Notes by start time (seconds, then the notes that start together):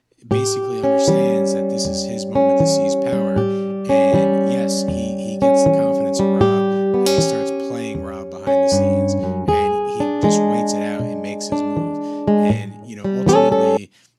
0.31 A2 G4
0.83 C#4
1.08 E3 G3
1.85 E2
2.35 C#4
2.60 E3
3.12 G3
3.36 A2 G4
3.89 C#4
4.13 E3 G3
4.88 E2
5.42 C#4
5.66 E3
6.19 G3
6.41 A2 G4
6.94 B3
7.06 C#4
7.18 E3
7.95 E2
8.47 C#4
8.72 G2
9.23 F#2
9.48 E2 G#4
10.00 D4
10.23 E3 G#3
11.00 B2
11.52 D4
11.77 E3
12.28 G#3
12.50 A2
13.04 G3
13.26 E3 C#4 A4
13.51 C#4 A4